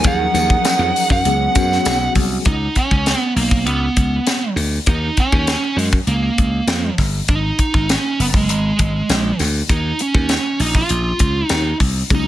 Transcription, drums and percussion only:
0.04 kick, closed hi-hat, tambourine
0.35 closed hi-hat, tambourine
0.50 kick
0.65 snare, closed hi-hat, tambourine
0.96 open hi-hat, tambourine
1.10 kick, tambourine
1.25 closed hi-hat, tambourine
1.55 kick, closed hi-hat, tambourine
1.71 snare, tambourine
1.85 snare, closed hi-hat, tambourine
2.02 tambourine
2.15 kick, open hi-hat, tambourine
2.45 kick, closed hi-hat
2.75 kick, closed hi-hat
2.91 kick
3.06 snare, closed hi-hat
3.37 open hi-hat
3.51 kick
3.67 closed hi-hat
3.97 kick, closed hi-hat
4.27 snare, closed hi-hat
4.57 open hi-hat
4.86 kick, closed hi-hat
5.17 kick, closed hi-hat
5.32 kick
5.47 snare, closed hi-hat
5.79 open hi-hat
5.93 kick
6.07 closed hi-hat
6.38 kick, closed hi-hat
6.68 snare, closed hi-hat
6.98 kick, snare, open hi-hat
7.28 kick, closed hi-hat
7.59 kick, closed hi-hat
7.74 kick
7.89 snare, closed hi-hat
8.20 open hi-hat
8.34 kick
8.49 closed hi-hat
8.79 kick, closed hi-hat
9.10 snare, closed hi-hat
9.39 snare, open hi-hat
9.69 kick, closed hi-hat
9.99 closed hi-hat
10.15 kick
10.29 snare, closed hi-hat
10.60 open hi-hat
10.75 kick
10.89 closed hi-hat
11.19 kick, closed hi-hat
11.49 snare, closed hi-hat
11.80 kick, open hi-hat
12.10 kick, closed hi-hat, tambourine

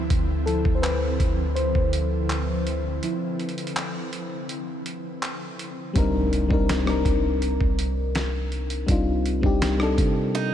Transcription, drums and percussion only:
0.10 kick, closed hi-hat
0.47 closed hi-hat
0.65 kick
0.84 clap, closed hi-hat
1.20 kick, closed hi-hat
1.56 closed hi-hat
1.75 kick
1.93 closed hi-hat
2.29 clap, closed hi-hat
2.67 closed hi-hat
3.03 closed hi-hat
3.39 closed hi-hat
3.49 closed hi-hat
3.58 closed hi-hat
3.67 closed hi-hat
3.76 clap, closed hi-hat
4.13 closed hi-hat
4.49 closed hi-hat
4.86 closed hi-hat
5.22 clap, closed hi-hat
5.59 closed hi-hat
5.96 kick, closed hi-hat
6.33 closed hi-hat
6.51 kick
6.69 snare, closed hi-hat
6.87 cross-stick
7.05 kick, closed hi-hat
7.42 closed hi-hat
7.61 kick
7.79 closed hi-hat
8.15 snare, closed hi-hat
8.52 closed hi-hat
8.70 closed hi-hat
8.88 kick, closed hi-hat
9.26 closed hi-hat
9.43 kick
9.62 snare, closed hi-hat
9.80 cross-stick
9.98 kick, closed hi-hat
10.35 closed hi-hat

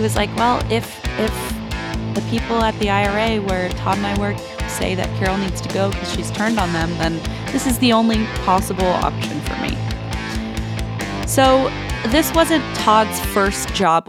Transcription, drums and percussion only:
0.16 kick
0.38 snare, crash
0.61 kick
0.83 crash
1.05 kick
1.28 kick, crash
1.50 kick
1.71 kick, crash
1.94 kick
2.16 snare, crash
2.38 kick
2.60 kick, crash
2.83 kick
3.05 kick, crash
3.27 kick
3.49 kick, crash
3.71 kick
3.93 snare, crash
4.16 kick
4.38 crash
4.60 kick
4.82 kick, crash
5.04 kick
5.25 kick, crash
5.48 kick
5.70 snare, crash
5.92 kick
6.14 kick, crash
6.37 snare
6.48 snare
6.59 kick, crash
6.81 kick
7.03 kick, crash
7.25 kick
7.48 snare, crash
7.69 kick
7.92 crash
8.14 kick
8.36 kick, crash
8.58 kick
8.80 kick, crash
9.02 kick
9.23 snare, crash
9.46 kick
9.69 kick, crash
9.91 kick
10.13 kick, crash
10.35 kick
10.57 kick, crash
10.79 kick
11.01 snare, crash
11.23 kick
11.44 kick, crash
11.89 kick, crash
12.12 kick
12.34 kick, crash
12.79 snare, crash
13.24 kick, crash
13.46 kick
13.68 kick, ride

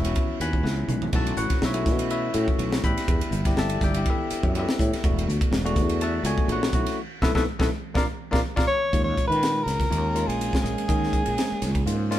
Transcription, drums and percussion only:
0.05 ride bell
0.15 kick, ride bell
0.41 hi-hat pedal, ride bell
0.53 kick
0.66 snare
0.89 hi-hat pedal, mid tom
1.02 floor tom
1.13 kick, ride bell, splash
1.27 ride bell
1.37 hi-hat pedal
1.50 kick, snare, ride bell
1.62 snare
1.74 ride bell
1.86 kick, snare, hi-hat pedal
1.99 ride bell
2.10 ride bell
2.34 hi-hat pedal, ride bell
2.48 kick
2.59 ride bell
2.73 snare
2.84 kick, hi-hat pedal
2.98 snare, ride bell
3.08 kick, ride bell
3.21 ride bell
3.32 hi-hat pedal
3.45 kick, snare, ride bell
3.57 snare
3.69 ride bell
3.81 kick, snare, hi-hat pedal
3.94 ride bell
4.06 kick, ride bell
4.30 hi-hat pedal, ride bell
4.43 kick
4.55 ride bell
4.69 snare
4.79 kick, hi-hat pedal
4.93 snare, ride bell
5.04 kick, ride bell
5.19 ride bell
5.29 hi-hat pedal
5.41 kick, ride bell
5.53 snare
5.66 ride bell
5.76 kick, snare, hi-hat pedal
5.89 ride bell
6.01 ride bell
6.25 hi-hat pedal, ride bell
6.38 kick
6.49 ride bell
6.63 snare
6.73 kick, hi-hat pedal
6.86 snare, ride bell
7.22 kick, snare
7.35 kick, snare
7.60 kick, snare
7.95 kick, snare
8.33 kick, snare
8.57 kick, snare
8.93 kick, hi-hat pedal, ride
9.18 kick, hi-hat pedal, ride
9.32 ride
9.43 snare, hi-hat pedal, ride
9.68 snare, hi-hat pedal, ride
9.80 kick, snare, ride
9.92 hi-hat pedal, ride
10.16 hi-hat pedal, ride
10.30 ride
10.41 hi-hat pedal, ride
10.53 kick, snare
10.65 hi-hat pedal, ride
10.78 ride
10.89 kick, hi-hat pedal, ride
11.03 snare
11.13 kick, hi-hat pedal, ride
11.26 ride
11.38 snare, hi-hat pedal, ride
11.62 snare, hi-hat pedal, ride
11.75 kick, ride
11.87 hi-hat pedal, ride
12.12 snare, hi-hat pedal, ride

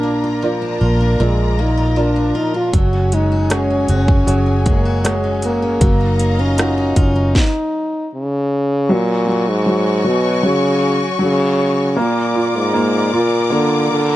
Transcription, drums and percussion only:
2.73 kick, closed hi-hat
3.12 closed hi-hat
3.50 cross-stick, closed hi-hat
3.88 closed hi-hat
4.08 kick
4.28 closed hi-hat
4.66 kick, closed hi-hat
5.05 cross-stick, closed hi-hat
5.42 closed hi-hat
5.81 kick, closed hi-hat
6.19 closed hi-hat
6.58 cross-stick, closed hi-hat
6.96 kick, closed hi-hat
7.35 kick, snare

